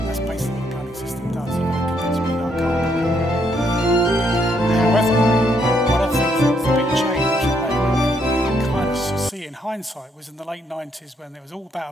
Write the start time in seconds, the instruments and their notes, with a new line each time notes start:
Already playing: double bass section A#1, cello section A#2, viola section G3 G4, french horn section G3 D4, violin section G4 E5
0.13 violin section D5
0.40 double bass section C2, cello section C3, timpani C3, viola section G3 G4, french horn section G3 F4, violin section G4 C5
0.93 double bass section C2, cello section C3, timpani C3, viola section G3 E4, french horn section G3
1.02 timpani C3
1.09 timpani C3
1.17 timpani C3, french horn section A3
1.25 timpani C3
1.32 timpani C3
1.46 double bass section F1, cello section F2, bassoon F3, french horn section A3, viola section A3, clarinet C4, violin section A4 A5, cor anglais A4, flute section A5
1.73 viola section C4, french horn section C4, violin section C5 C6
1.98 double bass section F1, cello section F2, french horn section D4, viola section D4, violin section D5 D6
2.25 viola section C4, french horn section C4, violin section C5 C6
2.50 double bass section E1, cello section E2, viola section E3, bassoon E3, french horn section E3, clarinet C4, violin section E4 E5, cor anglais A#4, flute section G5
3.02 double bass section F1, cello section F2, bassoon F3, clarinet C4, cor anglais A4, flute section F5
3.29 viola section A3, french horn section A3, violin section A4 A5
3.55 double bass section A#1, cello section A#2, bassoon F3, viola section D4, clarinet D4, french horn section D4, cor anglais A#4, violin section D5 D6, flute section F5
3.81 viola section F4, french horn section F4, violin section F5 F6
4.06 double bass section A#1, cello section A#2, french horn section G4, viola section G4, violin section G5 G6
4.32 french horn section F4, viola section F4, violin section F5 F6
4.58 double bass section A1, cello section A2, bassoon F3, french horn section A3, viola section A3, clarinet D#4, violin section A4 A5, cor anglais C5, flute section F5
5.10 double bass section A#1, cello section A#2, bassoon F3, clarinet D4, cor anglais D5, flute section F5
5.61 double bass section B1, cello section B2, bassoon F3, french horn section B3, viola section B3, clarinet D4, violin section B4 B5, cor anglais D5, flute section G5
5.86 double bass section B1, cello section B2, viola section D4, french horn section D4, violin section D5 D6
6.12 double bass section C2, cello section C3, bassoon E3, clarinet E4, viola section E4, french horn section E4, cor anglais C5, violin section E5 E6, flute section G5
6.39 double bass section C2, cello section C3, viola section D4, french horn section D4, violin section D5 D6
6.64 double bass section C2, cello section C3, bassoon F#3, viola section C4, french horn section C4, clarinet D#4, cor anglais C5, violin section C5 C6, flute section A5
6.90 double bass section C2, cello section C3, viola section D#4, french horn section D#4, violin section D#5 D#6
7.16 double bass section C2, cello section C3, bassoon G3, viola section E4, clarinet E4, french horn section E4, cor anglais C5, violin section E5 E6, flute section G5
7.42 double bass section C2, cello section C3, viola section D4, french horn section D4, violin section D5 D6
7.67 double bass section B1, cello section B2, bassoon G3, viola section B3, french horn section B3, clarinet F4, violin section B4 B5, cor anglais D5, flute section G5
7.93 viola section D4, french horn section D4, violin section D5 D6
8.20 double bass section C2, cello section C3, bassoon G3, viola section E4, french horn section E4, clarinet E4, cor anglais C5, violin section E5 E6, flute section G5
8.46 french horn section A3, viola section A3, violin section A4 A5
8.72 double bass section G1, cello section G2, bassoon G3, viola section B3, french horn section B3, clarinet D4, violin section B4 B5, cor anglais D5, flute section G5